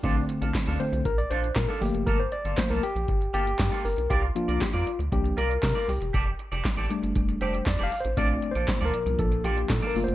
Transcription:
<<
  \new Staff \with { instrumentName = "Clean electric guitar" } { \time 4/4 \key bes \major \tempo 4 = 118 <d' f' a'>16 r8 <d' f' a'>16 r16 <d' f' a'>16 r4 <d' f' a'>16 r8 <d' f' a'>16 r8 | <bes f' a'>16 r8 <bes f' a'>16 r16 <bes f' a'>16 r4 <bes f' a'>16 r8 <bes f' a'>16 r8 | <f' bes' d''>16 r8 <f' bes' d''>16 r16 <f' bes' d''>16 r4 <f' bes' d''>16 r8 <f' bes' d''>16 r8 | <g' a' d''>16 r8 <g' a' d''>16 r16 <g' a' d''>16 r4 <g' a' d''>16 r8 <g' a' d''>16 r8 |
<f' a' d''>16 r8 <f' a' d''>16 r16 <f' a' d''>16 r4 <f' a' d''>16 r8 <f' a' d''>16 r8 | }
  \new Staff \with { instrumentName = "Tine electric piano" } { \time 4/4 \key bes \major r4. c''8 bes'16 d''16 c''8 bes'16 a'16 g'8 | bes'16 c''16 d''8 c''16 bes'16 g'4 g'4 bes'8 | g'8 f'8 g'16 f'8 r16 g'8 bes'8 bes'8 g'8 | r2 r8 c''8 \tuplet 3/2 { d''8 f''8 c''8 } |
\tuplet 3/2 { d''4 c''8~ c''8 bes'4 } a'8 g'8 \tuplet 3/2 { a'8 bes'8 c''8 } | }
  \new Staff \with { instrumentName = "Tine electric piano" } { \time 4/4 \key bes \major <d a c'>4. <d a c'>8 r4. <f a bes>8 | r4 <f a bes>8 r2 r8 | r8 <f bes d'>8 r4 <f bes d'>8 r4. | r4. <g a d'>4. r4 |
<a c' d'>8 r2. <a bes f'>8 | }
  \new Staff \with { instrumentName = "String machine" } { \time 4/4 \key bes \major r1 | r1 | r1 | r1 |
<bes, f d'>2.~ <bes, f d'>8 <g f' g' a'>8 | }
  \new Staff \with { instrumentName = "Analog synth bass" } { \clef bass \time 4/4 \key bes \major bes,,8 r16 bes,,16 r16 d,16 r16 c,16 bes,,8 bes,,8 bes,16 r16 g,,16 fis,,16 | g,,8 r16 g,,16 r16 c,16 r16 bes,,16 g,,8 g,,8 g,16 r16 g,,16 b,,16 | c,8 r16 c,16 r16 f,16 r16 d,16 c,8 c,8 c16 r16 c,16 e,,16 | f,,8 r16 f,,16 r16 a,,16 r16 g,,16 f,,8 f,,8 f,16 f,,16 r16 a,,16 |
bes,,8 r16 bes,,16 r16 d,16 r16 c,16 bes,,8 bes,,8 bes,16 r16 g,,16 fis,,16 | }
  \new DrumStaff \with { instrumentName = "Drums" } \drummode { \time 4/4 <hh bd>8 hh16 hh16 <hc hh bd sn>8 hh16 hh16 <hh bd>16 hh16 hh16 hh16 <hc hh bd sn>8 hho16 hh16 | <hh bd>8 hh16 hh16 <hc hh bd sn>8 hh16 hh16 <hh bd>16 hh16 hh16 hh16 <hc hh bd sn>8 hho16 hh16 | <hh bd>8 hh16 hh16 <hc hh bd sn>8 hh16 hh16 <hh bd>16 hh16 hh16 hh16 <hc hh bd sn>8 hho16 hh16 | <hh bd>8 hh16 hh16 <hc hh bd sn>8 hh16 hh16 <hh bd>16 hh16 hh16 hh16 <hc hh bd sn>16 hh16 hho16 hh16 |
<hh bd>8 hh16 hh16 <hc hh bd sn>8 hh16 hh16 <hh bd>16 hh16 hh16 hh16 <hc hh bd sn>8 hho16 hh16 | }
>>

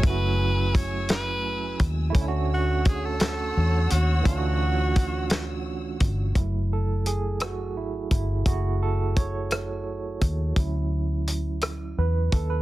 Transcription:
<<
  \new Staff \with { instrumentName = "String section" } { \time 6/8 \key fis \minor \tempo 4. = 57 <a gis'' e'''>2. | <cis'' fis'' e'''>2.~ | <cis'' fis'' e'''>2. | r2. |
r2. | r2. | }
  \new Staff \with { instrumentName = "Tenor saxophone" } { \time 6/8 \key fis \minor b'4 cis''8 b'4 r8 | r8 fis'8 gis'16 a'4~ a'16 fis'8 | fis'2 r4 | r2. |
r2. | r2. | }
  \new Staff \with { instrumentName = "Tine electric piano" } { \time 6/8 \key fis \minor << { <fis a cis' e' fis'>2. | <a cis' d' e' fis'>2. | <e a cis' d' eis' fis'>2. | r8 a'8 gis'8 fis'8 e'8 e'8 |
fis'8 a'8 cis''8 r4. | r2 b'8 a'16 b'16 | } \\ { r2. | r2. | r2. | <fis a e'>4. r4. |
<a e' gis'>2. | <fis cis' e'>2. | } >> }
  \new Staff \with { instrumentName = "Fingered electric bass" } { \clef bass \time 6/8 \key fis \minor fis,,2~ fis,,8 dis,8 | d,2 e,8 dis,8 | d,2~ d,8 g,,8 | fis,,2 gis,,8 g,,8 |
fis,,2~ fis,,8 dis,8 | d,2 e,8 dis,8 | }
  \new DrumStaff \with { instrumentName = "Drums" } \drummode { \time 6/8 <hh bd>4 <hh bd>8 <hh sn>4 <hh bd>8 | <hh bd>4 <hh bd>8 <hh sn>4 hh8 | <hh bd>4 <hh bd>8 <hh sn>4 <hh bd>8 | <hh bd>4 hh8 <hh ss>4 <hh bd>8 |
<hh bd>4 <hh bd>8 <hh ss>4 <hh bd>8 | <hh bd>4 hh8 <hh ss>4 <hh bd>8 | }
>>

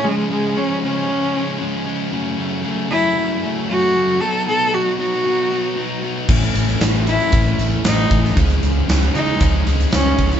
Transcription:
<<
  \new Staff \with { instrumentName = "Cello" } { \time 4/4 \key cis \minor \tempo 4 = 115 gis8 gis8 cis'8 cis'2 r8 | r4. e'4 r8 fis'4 | a'8 a'8 fis'8 fis'2 r8 | r4. e'4 r8 dis'4 |
r4. dis'4 r8 cis'4 | }
  \new Staff \with { instrumentName = "Distorted electric guitar" } { \clef bass \time 4/4 \key cis \minor <cis eis gis cis'>8 <eis gis cis'>8 <cis eis gis cis'>8 <cis eis gis cis'>8 <cis eis gis cis'>8 <eis gis cis'>8 <cis eis gis cis'>8 <eis gis cis'>8 | <fis, cis fis a cis'>8 <fis a cis'>8 <cis fis a cis'>8 <fis, cis fis a cis'>8 <cis fis a cis'>8 <fis a cis'>8 <fis, cis fis a cis'>8 <fis a cis'>8 | <b, fis b dis'>8 <fis b dis'>8 <b, fis b dis'>8 <b, fis b dis'>8 <b, fis b dis'>8 <fis b dis'>8 <b, fis b dis'>8 <fis b dis'>8 | <a, e a cis' e'>8 <a cis' e'>8 <e a cis' e'>8 <a, e a cis' e'>8 <e a cis' e'>8 <a cis' e'>8 <a, e a cis' e'>8 <a cis' e'>8 |
<cis eis gis cis'>8 <eis gis cis'>8 <cis eis gis cis'>8 <cis eis gis cis'>8 <cis eis gis cis'>8 <eis gis cis'>8 <cis eis gis cis'>8 <eis gis cis'>8 | }
  \new Staff \with { instrumentName = "Picked electric bass" } { \clef bass \time 4/4 \key cis \minor r1 | r1 | r1 | a,,8 a,,8 a,,4 a,,8 a,,8 a,,8 a,,8 |
cis,8 cis,8 cis,8 cis8 cis,8 cis,8 cis,8 cis,8 | }
  \new DrumStaff \with { instrumentName = "Drums" } \drummode { \time 4/4 r4 r4 r4 r4 | r4 r4 r4 r4 | r4 r4 r4 r4 | <cymc bd>16 hh16 hh16 sn16 <hh sn>16 hh16 hh16 hh16 <hh bd>16 hh16 hh8 <hh sn>16 hh16 <hh bd>16 sn16 |
<hh bd>16 hh16 hh8 <hh sn>16 hh16 hh8 <hh bd>8 hh16 hh16 <hh sn>8 <hh bd>16 hh16 | }
>>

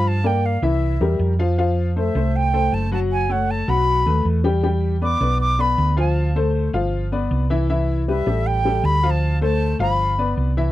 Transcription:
<<
  \new Staff \with { instrumentName = "Flute" } { \time 4/4 \key g \mixolydian \tempo 4 = 157 a''8 g''8 f''8 e''4. r4 | r4 e''4 g''4 a''8 a''8 | aes''8 fis''8 a''8 b''4. r4 | r4 d'''4 d'''8 b''4 a''8~ |
a''4 r2. | r4 e''4 g''4 \tuplet 3/2 { b''4 a''8~ } | a''8 a''4 b''4. r4 | }
  \new Staff \with { instrumentName = "Upright piano" } { \time 4/4 \key g \mixolydian <f f' f''>8 <bes bes' d''>4 <e e' e''>4 <g g' bes'>4 <f f' f''>8 | <f f' f''>4 <a a' c''>8 <a a' c''>4 <a a' c''>4 <fis fis' fis''>8~ | <fis fis' fis''>8 <a a' cis''>4 <fis fis' fis''>4 <a a' b'>4 <g g' g''>8 | <g g' g''>4 <b b' d''>8 <b b' d''>4 <b b' d''>4 <f f' f''>8~ |
<f f' f''>8 <a a' c''>4 <f f' f''>4 <b b' d''>4 <e e' e''>8 | <e e' e''>4 <g g' b'>8 <g g' a'>4 <g g' a'>4 <f f' f''>8~ | <f f' f''>8 <a a' c''>4 <f f' f''>4 <b b' d''>4 <e e' e''>8 | }
  \new Staff \with { instrumentName = "Fingered electric bass" } { \clef bass \time 4/4 \key g \mixolydian g,4. c,4 e,8 f,4~ | f,4. c,4. fis,,4~ | fis,,4. b,,4 dis,8 e,4~ | e,4. b,,4. d,4~ |
d,4. g,,4. c,4~ | c,4. a,,4. d,4~ | d,4. g,,4. c,4 | }
>>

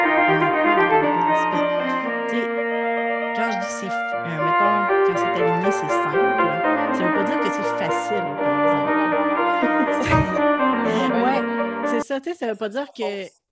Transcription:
<<
  \new Staff \with { instrumentName = "Violin" } { \time 4/4 \key bes \major \tempo 4 = 120 ees''16 f''16 g''16 f''16 ees''16 f''16 g''16 a''16 d''8 ees''8 d''8 c''8 | bes'2.~ bes'8 r8 | r8 f''4 g''8 f''8 a''8 g''8 f''8 | g''8 f''8 ees''16 d''16 c''16 ees''16 d''4. f''8 |
r8 d''4 ees''8 d''8 f''8 ees''8 d''8 | ees''8 d''8 c''16 bes'16 a'16 c''16 bes'4. d''8 | }
  \new Staff \with { instrumentName = "Violin" } { \time 4/4 \key bes \major g''4 g''8 a''8 bes''4 ees''4 | d''4 d''16 ees''16 f''16 ees''16 d''16 ees''16 f''16 g''16 d''8 f''8 | d''8 d''8 d''8 d''8 d''8 d''8 d''8 d''8 | c''8 c''8 c''8 c''8 bes'8 bes'8 bes'8 bes'8 |
bes'8 bes'8 bes'8 bes'8 bes'8 bes'8 bes'8 bes'8 | d''8 d''8 d''8 d''8 d''8 d''8 d''8 d''8 | }
  \new Staff \with { instrumentName = "Viola" } { \time 4/4 \key bes \major ees2 f2 | bes2.~ bes8 r8 | r8 f'4 g'8 f'8 a'8 g'8 f'8 | g'8 f'8 ees'16 d'16 c'16 ees'16 d'4. f'8 |
r8 d'4 ees'8 d'8 f'8 ees'8 d'8 | ees'8 d'8 c'16 bes16 a16 c'16 bes4. d'8 | }
  \new Staff \with { instrumentName = "Cello" } { \clef bass \time 4/4 \key bes \major ees'16 f'16 g'16 f'16 ees'16 f'16 g'16 a'16 d'8 ees'8 d'8 c'8 | bes2.~ bes8 r8 | bes,4 bes,4 bes,4 bes,4 | a,4 a,4 bes,4 bes,4 |
g,4 g,4 g,4 g,4 | fis,4 fis,4 g,4 g,4 | }
>>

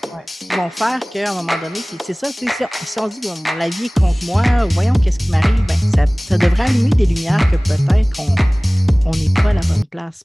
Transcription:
<<
  \new Staff \with { instrumentName = "Fingered electric bass" } { \clef bass \time 4/4 \key gis \phrygian \tempo 4 = 122 cis,16 r8 fis,16 r8 fis,8 r8 fis,,16 fis,16 r16 fis,16 e,16 gis,16 | e,16 r8 gis,16 r8 gis,8 r16 gis,,16 r16 dis16 r16 dis,16 gis,,16 r16 | cis,16 r8 fis,16 r8 fis,8 r8 fis,,16 fis,16 r16 fis,16 e,16 gis,16 | e,16 r8 gis,16 r8 gis,8 r16 gis,,16 r16 dis16 dis,16 r16 fis,16 cis16 |
cis,16 r8 fis,16 r8 fis,8 r8 fis,,16 fis,16 r16 fis,16 e,16 gis,16 | }
  \new DrumStaff \with { instrumentName = "Drums" } \drummode { \time 4/4 <hh bd tamb>8 <hho tamb>16 <hh tamb>16 <hc hh bd tamb>8 <hho tamb>16 <hh tamb>16 <hh bd tamb>16 <hh tamb>16 <hho tamb>16 <hh tamb>16 <hc hh bd tamb>16 tamb16 <hho tamb>16 <hh tamb>16 | <hh bd tamb>8 <hho tamb>16 <hh tamb>16 <hc hh bd tamb>8 <hc hho tamb>16 <hh tamb>16 <hh bd tamb>16 <hh tamb>16 <hho tamb>16 <hh tamb>16 <hc hh bd tamb>16 tamb16 <hho tamb>16 <hh tamb>16 | <cymc hh bd tamb>16 <hh tamb>16 <hho tamb>16 <hh tamb>16 <hc hh bd tamb>16 <hh tamb>16 <hho tamb>16 <hh tamb>16 <hh bd tamb>16 hh16 <hho tamb>16 <hh tamb>16 <hc hh bd tamb>16 hh16 <hho tamb>16 <hh tamb>16 | <hh bd tamb>16 <hh tamb>16 <hho tamb>16 <hh tamb>16 <hc hh bd tamb>16 <hh tamb>16 <hc hho tamb>16 <hh tamb>16 <hh bd tamb>16 hho16 <hho tamb>16 <hh tamb>16 <hc hh bd tamb>16 hh16 <hho tamb>16 <hh tamb>16 |
<hh bd tamb>16 <hh tamb>16 <hho tamb>16 <hh tamb>16 <hc hh bd tamb>16 <hh tamb>16 <hho tamb>16 <hh tamb>16 <hh bd tamb>16 hh16 <hho tamb>16 <hh tamb>16 <hc hh bd tamb>16 hh16 <hho tamb>16 <hh tamb>16 | }
>>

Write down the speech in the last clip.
qui vont faire qu'à un moment donné, puis c'est ça, si on, si on se dit que la vie est contre moi, voyons qu'est-ce qui m'arrive, ben, ça, devrait allumer des lumières que peut-être qu'on n'est pas à la bonne place.